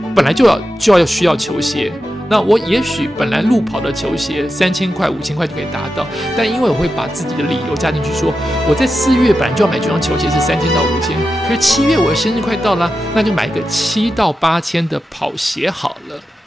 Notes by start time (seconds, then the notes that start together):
Already playing: A1 A3 F#4
0.02 F#4 A4 D5
0.31 A1 F#4
0.60 E4 C#5
0.88 D2 A3 F#4 A4 D5
1.17 F#4 A4 D5
1.46 F#1 D4 F#4 A4 D5
1.75 F#4 A4 D5
1.89 C#4
2.03 G1 B3 E4 G4 B4 E5
2.31 E4 B4 E5
2.59 G1 E4 B4 E5
2.87 E4 B4 E5
3.02 D4
3.16 A1 A3 A4 D5 F#5
3.45 F#4 A4 D5 F#5
3.73 A1 C#4 E4 A4 E5 G5
4.02 A4 E5 G5
4.32 D2 D4 F#4 A4 D5 F#5
4.62 A4 D5 F#5
4.91 D2 A4 D5 F#5
5.20 A4 D5 F#5
5.49 G1 G3 B3 D4 D5
5.79 D4
6.07 F#1 D3 C4 G4 A4 G5
6.51 F#4 F#5
6.65 G1 B3 E4 G4 E5
7.08 D4 D5
7.21 G2 E3 B3 D4 B4
7.50 E4
7.77 D2 F#3 A3 F#4 A4
8.05 B4
8.34 C#2 A3 E4 E5
8.75 D4 D5
8.89 D2 F#3 A3 C4 A4 C5
9.31 B3 B4
9.45 F#2 E3 A3 D4 A4
9.75 D3
10.02 D2 D3 F#4 F#5
10.30 F#3 A4
10.58 D#2 F#3 B3 B4 B5
11.01 A4 A5
11.15 E2 E3 G4 G5
11.43 D3 B4
11.71 A1 E3 A3 A4 C#5 C#6
12.14 B4 B5
12.28 B1 E3 G3 B3 G4 B4
12.57 D3 F#4
12.85 A#1 D3 E4 G#4 E5
13.30 D4 D5
13.45 A1 E3 A3 C#4 A4 C#5
14.04 C#2 A4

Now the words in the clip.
本来就要就要需要球鞋，那我也许本来路跑的球鞋三千块五千块就可以达到，但因为我会把自己的理由加进去，说我在四月本来就要买这双球鞋是三千到五千，可是七月我的生日快到了，那就买一个七到八千的跑鞋好了，